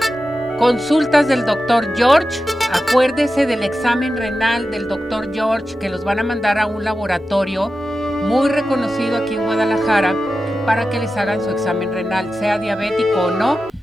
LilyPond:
<<
  \new Staff \with { instrumentName = "Clarinet" } { \time 3/4 \key a \major \tempo 4 = 67 e''8 fis''8 e''8 d''8 cis''8 cis''8 | d''8 e''8 d''8 c''8 b'8 r8 | a'2 r4 | cis''16 e''16 cis''16 e''16 cis''16 e''16 cis''16 e''16 d''16 e''16 d''16 e''16 |
e''16 cis''16 e''16 cis''16 e''16 cis''16 e''16 cis''16 e''16 cis''16 e''16 cis''16 | }
  \new Staff \with { instrumentName = "Tenor saxophone" } { \time 3/4 \key a \major r8 a'4 a'8 gis'8 gis'8 | r8 a'4 a'8 a'8 a'8 | r8 a'4 a'8 d'4 | cis'4 e'8 d'8 cis'8 b8 |
a4. r8 a'16 gis'16 fis'16 e'16 | }
  \new Staff \with { instrumentName = "Alto saxophone" } { \time 3/4 \key a \major d'4. r8 e'4~ | e'4 c'4 d'4 | cis'2~ cis'8 r8 | cis''8 a'4. b'4 |
cis''4 e''2 | }
  \new Staff \with { instrumentName = "Bass clarinet" } { \clef bass \time 3/4 \key a \major b,4 b,4 e,4 | f,4 f,4 d,4 | e,4 e,4 e,4 | a,4 a,4 gis,4 |
a,4 a,4 a,4 | }
>>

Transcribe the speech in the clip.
consultas del doctor George. Acuérdese del examen renal del doctor George que los van a mandar a un laboratorio muy reconocido aquí en Guadalajara para que les hagan su examen renal, sea diabético o no,